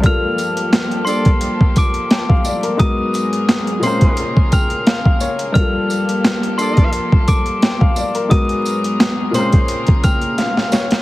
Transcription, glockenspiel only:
X:1
M:4/4
L:1/16
Q:"Swing 16ths" 1/4=87
K:Gm
V:1 name="Glockenspiel"
[f'f'']6 [c'c'']4 [d'd'']3 z3 | [e'e'']6 [c'c'']4 [f'f'']6 | [f'f'']6 [c'c'']4 [d'd'']3 z3 | [e'e'']6 [c'c'']4 [f'f'']6 |]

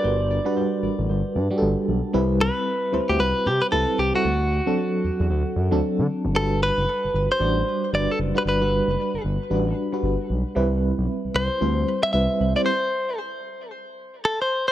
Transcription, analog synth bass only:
X:1
M:4/4
L:1/16
Q:"Swing 16ths" 1/4=114
K:G
V:1 name="Analog synth bass" clef=bass
G,,,3 z3 A,,, A,,, G,,, z G,, z G,,, z B,,, z | C,,3 z3 D,, D,, C,, z C, z C,, z C,, z | D,,3 z3 E,, E,, D,, z F,, D,, z D, z F,,, | G,,,3 F,,, z G,,, G,,, z A,,,2 z2 G,,, z F,,, z |
G,,,3 F,,, z G,,, G,,, z A,,,2 z2 G,,, z B,,, z | C,,3 B,,, z C,, C,, z D,,2 z2 C,, z C,, z | z16 |]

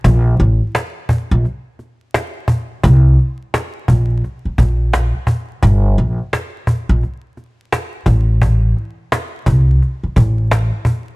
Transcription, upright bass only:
X:1
M:4/4
L:1/16
Q:"Swing 16ths" 1/4=86
K:Gm
V:1 name="Upright bass" clef=bass
B,,,2 A,,, z4 B,,, z8 | C,,2 z4 B,,,2 z2 B,,,3 z3 | G,,,2 B,,, z4 B,,, z6 A,,,2- | A,,,2 z4 C,,2 z2 A,,,3 z3 |]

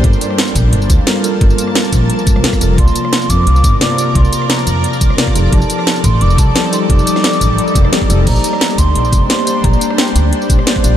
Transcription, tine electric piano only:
X:1
M:4/4
L:1/8
Q:"Swing 16ths" 1/4=175
K:Gm
V:1 name="Tine electric piano"
G,6 [G,FAB] [G,FAB] | [G,FAB]6 [G,FAB] [G,FAB] | [C,B,Fd]6 [C,B,Fd] [C,B,Fd] | [C,B,Fd]6 [C,B,Fd] [F,EGAd] |
[F,EGAd]6 [F,EGAd] [F,EGAd] | [F,EGAd]6 [F,EGAd] [F,EGAd] | [B,Gcd]6 [B,Gcd] [B,Gcd] | [B,Gcd]6 [B,Gcd] [B,Gcd] |]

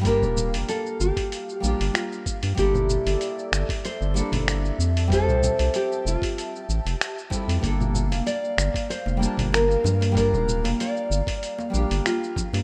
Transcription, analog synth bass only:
X:1
M:4/4
L:1/16
Q:"Swing 16ths" 1/4=95
K:Gdor
V:1 name="Analog synth bass" clef=bass
G,, D,,,2 F,,, z2 G,,, z3 B,,, G,,, z3 G,, | G,,,2 z G,,, z2 G,,, z2 G,,, z G,,,2 z F,,2- | F,, C,, z C,, z2 F,,, z3 A,,, F,,, z3 F,, | G,,,3 F,,, z2 G,,, z2 F,,, z G,,,2 z G,,2- |
G,, D,,,2 F,,, z2 G,,, z3 B,,, G,,, z3 G,, |]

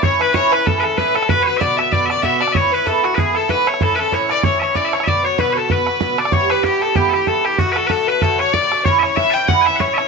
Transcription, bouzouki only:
X:1
M:4/4
L:1/8
Q:"Swing" 1/4=190
K:Bdor
V:1 name="Bouzouki"
[A,,E,CE] [E,CE] [A,,E,CE] [E,CE] [A,,E,CE] [E,CE] [A,,E,CE] [E,CE] | [B,,D,B,F] [D,B,F] [B,,D,B,F] [D,B,F] [B,,D,B,F] [D,B,F] [B,,D,B,F] [D,B,F] | [G,,E,B,E] [E,B,E] [G,,E,B,E] [E,B,E] [G,,E,B,E] [E,B,E] [G,,E,B,E] [E,B,E] | [A,,E,CE] [E,CE] [A,,E,CE] [E,CE] [A,,E,CE] [E,CE] [A,,E,CE] [E,CE] |
[B,,D,B,F] [D,B,F] [B,,D,B,F] [D,B,F] [B,,D,B,F] [D,B,F] [B,,D,B,F] [D,B,F] | [K:Edor] [G,,E,B,G] [E,B,G] [G,,E,B,G] [E,B,G] [G,,E,B,G] [E,B,G] [G,,E,B,G] [E,B,G] | [A,,D,A,F] [D,A,F] [A,,D,A,F] [D,A,F] [A,,D,A,F] [D,A,F] [A,,D,A,F] [D,A,F] | [A,,E,CE] [E,CE] [A,,E,CE] [E,CE] [A,,E,CE] [E,CE] [A,,E,CE] [E,CE] |]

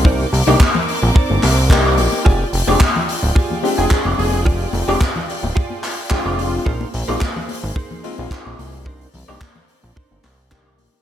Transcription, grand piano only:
X:1
M:4/4
L:1/16
Q:1/4=109
K:Fdor
V:1 name="Grand piano"
z3 [B,DEG] z8 [B,EGd]4 | z3 [A,CDG] z6 [A,CDG] [A,CDg]4- [A,CDg]- | [A,CDg]3 [A,CDG] z8 [A,CDg]4 | z3 [A,CEF] z6 [A,CEF] [A,CEF]4- [A,CEF] |
z3 [B,DEG] z8 [E,B,Gd]4 |]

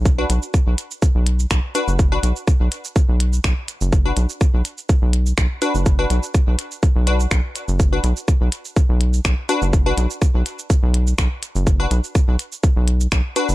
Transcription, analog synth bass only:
X:1
M:4/4
L:1/16
Q:"Swing 16ths" 1/4=124
K:Bm
V:1 name="Analog synth bass" clef=bass
B,,,2 B,,, z2 B,,, z3 B,,,3 B,,, z2 F,,,- | F,,,2 B,,, z2 B,,, z3 B,,,3 B,,, z2 F,,,- | F,,,2 B,,, z2 B,,, z3 B,,,3 B,,, z2 F,,,- | F,,,2 B,,, z2 B,,, z3 B,,,3 B,,, z2 F,,,- |
F,,,2 B,,, z2 B,,, z3 B,,,3 B,,, z2 F,,,- | F,,,2 B,,, z2 B,,, z3 B,,,3 B,,, z2 F,,,- | F,,,2 B,,, z2 B,,, z3 B,,,3 B,,, z2 F,,, |]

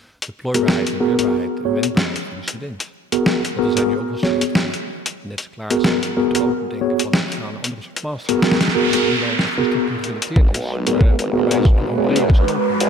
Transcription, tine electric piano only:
X:1
M:4/4
L:1/16
Q:"Swing 16ths" 1/4=93
K:G#m
V:1 name="Tine electric piano"
z3 [B,FGA]2 z [B,FGA] [B,FGA] z2 [B,FGc] z4 z | z3 [B,FGA]2 z [B,FGA] [B,FGA] z2 [B,FGc] z4 z | z3 [B,FGA]2 z [B,FGA] [B,FGA] z2 [B,FGc] z4 z | z3 [B,FGA]2 z [B,FGA] [B,FGA] z3 [B,FGA]2 z3 |
z3 [B,FGA]2 z [B,FGA] [B,FGA] z2 [B,FGc] z4 z |]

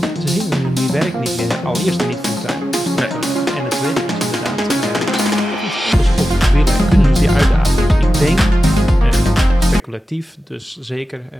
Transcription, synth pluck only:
X:1
M:4/4
L:1/16
Q:1/4=122
K:Fm
V:1 name="Synth pluck"
A, E, F, C F, E A, C E, F, C C F, E, A, C | F, D A, F, F, A A F, D F, A, F F, A A F | D F, A, F A, A D F F, A, F A z4 | [E,E] [Cc] [F,F] [Ff] [E,E] [F,F] [Ee] [A,A] [A,A] [E,E] [F,F] [Ff] [A,A] [E,E] [Ee] [A,A] |
[A,A] [E,E] [E,E] [Ff] [A,A] [Ff] [E,E] [A,A] [Ff] [E,E] [Cc] [E,E] [Ee] [Cc] [Ee] [A,A] |]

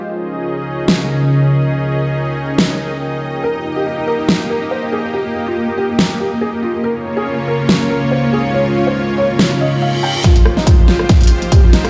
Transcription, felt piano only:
X:1
M:4/4
L:1/16
Q:"Swing 16ths" 1/4=141
K:Fm
V:1 name="Felt piano"
z16 | z16 | B E E G E E B E E E B E c E A E | G B, B, F B, B, G B, B, B, G B, A B, F B, |
B B, B, A B, B, B B, B, B, B B, c B, A B, | d F F c F F d F F F e F f F g F | F F, F, E F, F, F F, F, F, F F, G F, E F, |]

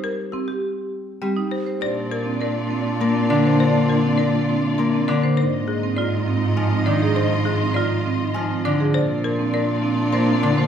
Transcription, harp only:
X:1
M:3/4
L:1/8
Q:1/4=101
K:Cphr
V:1 name="Harp" clef=bass
G,4 G,2 | [K:Bbmix] z4 B, D,- | D,4 B, D, | z4 F, E,- |
E,4 F, D, | z4 B, D, |]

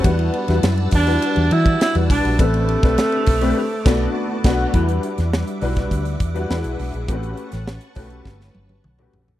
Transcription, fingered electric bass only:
X:1
M:4/4
L:1/16
Q:1/4=102
K:Em
V:1 name="Fingered electric bass" clef=bass
E,,2 z E,, F,,2 E,,2 z E,, E,2 z E,, B,,, ^A,,, | A,,,3 B,,, z2 B,,,2 z2 B,,,2 z2 B,,,2 | E,,2 z E,,2 z B,,,2 D,,2 E,,2 E,, B,,, B,,, ^A,,, | A,,,2 z A,,,2 z B,,,2 G,,,2 G,,,2 B,,,2 ^A,,,2 |]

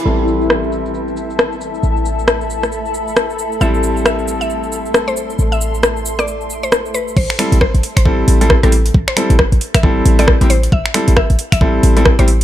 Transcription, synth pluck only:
X:1
M:4/4
L:1/16
Q:"Swing 16ths" 1/4=135
K:Am
V:1 name="Synth pluck"
z16 | z16 | e3 z e2 z e2 z4 c z2 | z e2 z4 d3 z c2 z B z |
c3 z c2 z c2 z4 A z2 | z c2 z4 e3 z d2 z c z | e3 z e2 z e2 z4 c z2 |]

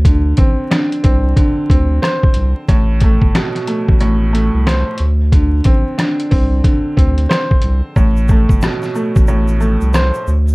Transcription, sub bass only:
X:1
M:4/4
L:1/16
Q:"Swing 16ths" 1/4=91
K:Am
V:1 name="Sub bass" clef=bass
D,,2 A,,, z3 C,,2 z2 D,,2 z2 C,, z | A,,,3 G,,, z3 A,,,4 C,,2 z D,,2- | D,,2 A,,, z3 C,,2 z2 D,,2 z2 C,, z | A,,,3 G,,, z3 A,,,4 C,,2 z D,,2 |]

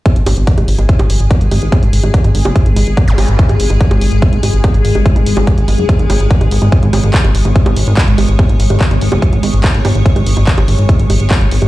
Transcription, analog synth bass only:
X:1
M:4/4
L:1/16
Q:1/4=144
K:none
V:1 name="Analog synth bass" clef=bass
z ^G,,, G,,, G,,, z G,,, G,,, G,,, z G,,, G,,, G,,, z G,,, G,,, G,,, | z ^G,,, G,,, G,,, z G,,, G,,, ^F,,, z G,,, G,,, G,,, z G,,, G,,, G,,, | z ^G,,, G,,, G,,, z G,,, G,,, G,,, z G,,, G,,, G,,, z G,,, G,,, G,,, | z ^G,,, G,,, G,,, z G,,, G,,, ^F,,, z G,,, G,,, G,,, z G,,, G,,, G,,, |
z ^G,,, G,,, G,,, z G,,, G,,, G,,, z G,,, G,,, G,,, z G,,, G,,, G,,, | z ^G,,, G,,, G,,, z G,,, G,,, ^F,,, z G,,, G,,, G,,, z G,,, G,,, G,,, | z ^G,,, G,,, G,,, z G,,, G,,, G,,, z G,,, G,,, G,,, z G,,, G,,, G,,, |]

